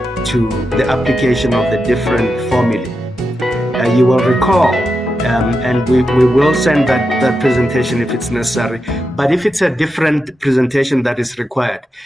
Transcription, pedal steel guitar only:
0.05 0.16 B4 medium
0.17 0.28 C#5 medium
0.28 0.37 B4 medium
0.38 0.60 B4 medium
5.20 5.40 E5 medium
5.41 5.53 F#5 medium
5.53 5.73 E5 medium
5.74 5.86 B4 medium
5.86 6.12 G#4 loud

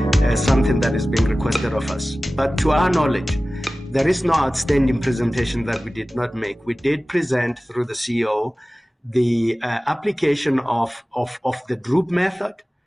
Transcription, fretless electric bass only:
0.14 0.45 G#1 medium
0.49 1.15 C#2 loud
1.19 2.20 C#2 medium
2.26 2.59 F#1 medium
2.59 3.30 B1 medium
3.30 3.95 A1 medium
4.01 4.32 A1 medium
4.36 4.66 E1 medium
4.69 5.35 A1 medium
5.40 6.41 A1 medium
6.46 6.77 A1 medium
6.80 7.46 D2 medium
7.51 8.16 B1 medium
8.22 8.57 B1 medium
8.57 8.88 A1 medium

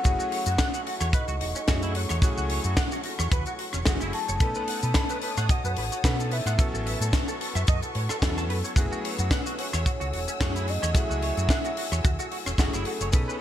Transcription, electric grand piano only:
0.03 1.65 F#3 medium
0.03 1.65 A3 medium
0.03 1.65 C#4 medium
0.03 1.65 E4 medium
0.03 1.66 G#4 loud
1.68 2.19 F#3 medium
1.68 2.19 A3 medium
1.68 2.20 C#4 medium
1.68 2.19 E4 medium
1.68 2.20 G#4 medium
2.22 3.83 F#3 medium
2.22 3.83 A3 medium
2.22 3.83 C#4 medium
2.22 3.84 E4 medium
2.22 3.84 G#4 loud
3.86 4.38 F#3 medium
3.86 4.38 A3 medium
3.86 4.38 C#4 medium
3.86 4.38 E4 medium
3.86 4.38 G#4 medium
4.40 6.01 A3 medium
4.40 6.01 B3 medium
4.40 6.01 C#4 medium
4.40 6.02 D#4 medium
4.40 6.02 A4 loud
6.04 6.56 B3 medium
6.04 6.56 C#4 medium
6.04 6.56 D#4 medium
6.04 6.56 A4 medium
6.58 8.19 F#3 medium
6.58 8.19 B3 medium
6.58 8.20 C#4 medium
6.58 8.20 E4 medium
6.58 8.20 A4 loud
8.23 8.74 F#3 medium
8.23 8.74 B3 medium
8.23 8.74 C#4 medium
8.23 8.74 E4 medium
8.23 8.75 A4 medium
8.77 10.37 F#3 medium
8.77 10.38 A3 medium
8.77 10.38 C#4 medium
8.77 10.38 E4 medium
8.77 10.38 G#4 loud
10.40 10.92 F#3 medium
10.40 10.92 A3 medium
10.40 10.92 C#4 medium
10.40 10.92 E4 medium
10.40 10.92 G#4 medium
10.94 12.55 F#3 medium
10.94 12.55 A3 medium
10.94 12.56 C#4 medium
10.94 12.56 E4 medium
10.94 12.56 G#4 loud
12.58 13.10 F#3 medium
12.58 13.10 A3 medium
12.58 13.10 C#4 medium
12.58 13.11 E4 medium
12.58 13.11 G#4 medium
13.12 13.41 B3 medium
13.12 13.41 C#4 medium
13.12 13.41 D#4 medium
13.12 13.41 G#4 medium
13.12 13.41 A4 loud

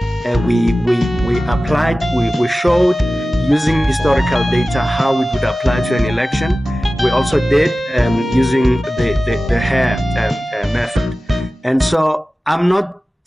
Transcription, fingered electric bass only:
0.01 0.16 G#1 loud
0.35 0.50 A#1 loud
0.68 0.83 A#1 medium
1.02 1.45 C2 medium
1.52 1.65 A#1 medium
1.67 1.95 A#1 medium
2.01 2.29 A#1 medium
2.67 2.82 C2 medium
3.00 3.15 A#1 medium
3.33 3.49 A#1 medium
3.67 4.10 G#1 medium
4.17 4.31 A#1 medium
4.33 4.61 A#1 medium
4.67 4.95 A#1 medium
5.33 5.48 G#1 loud
5.66 5.81 A#1 loud
5.99 6.14 A#1 medium
6.33 6.76 C2 medium
6.83 6.97 A#1 medium
6.99 7.27 A#1 medium
7.33 7.61 A#1 medium
7.98 8.13 A#1 medium
8.32 8.47 A#1 medium
8.65 8.80 A#1 medium
8.98 9.41 G#1 medium
9.49 9.62 A#1 medium
9.63 9.92 A#1 loud
9.98 10.26 A#1 medium
10.63 10.79 G#1 medium
10.96 11.10 A#1 medium
11.29 11.43 A#1 medium
11.80 11.92 A#1 medium

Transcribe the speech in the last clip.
uh, we, we, we applied, we, we showed using historical data how it would apply to an election. We also did um, using the, the, the Hare um, uh, method. And so I'm not